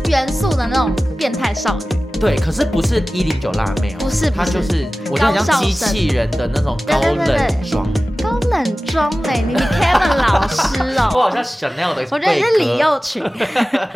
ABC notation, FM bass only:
X:1
M:4/4
L:1/16
Q:"Swing 16ths" 1/4=129
K:Fm
V:1 name="FM bass" clef=bass
z2 F,,, F,,, z F,,, C,, F,,, z6 F,,, z | z2 F,,, F,,, z F,,, C,, F,,, z F,,, z F,,, z2 F,,, F,,, | z2 F,,, F,,, z F,,, C,, F,,, z6 F,, z | z2 F,,, F,,, z F,,, C,, F,,, z F,,, z F,,, z2 F,,, F,,, |
z2 F,,, F,,, z F,,, C,, F,,, z6 F,,, z | z2 F,,, F,,, z F,,, C,, F,,, z F,,, z F,,, z2 F,,, F,,, |]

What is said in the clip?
元素的那种变态少女，对，可是不是一零九辣妹哦，不是，不是，她就是我觉得像机器人的那种高冷妆，高冷妆嘞，你你 Kevin 老师哦， 我好像 Chanel 的，我觉得你是李幼群，